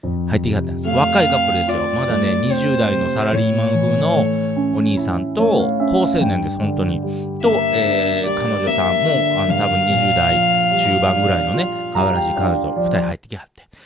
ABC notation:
X:1
M:4/4
L:1/16
Q:1/4=73
K:F
V:1 name="Violin"
z4 f4 d4 c4 | ^c8 z8 | z4 e4 d2 e4 f2- | f12 z4 |]
V:2 name="Grand piano"
z16 | z8 z2 ^c f e f g2 | z16 | z8 z2 b g f2 d2 |]
V:3 name="Grand piano" clef=bass
F,,2 C,2 A,2 C2 F2 A,2 C2 C,2 | A,,2 E,2 A,2 ^C2 E2 A,2 C2 G,,2 | D,2 G,2 B,2 D2 G,2 B,2 D,2 G,,2 | B,,2 F,2 G,2 D2 F2 G,2 D2 F,2 |]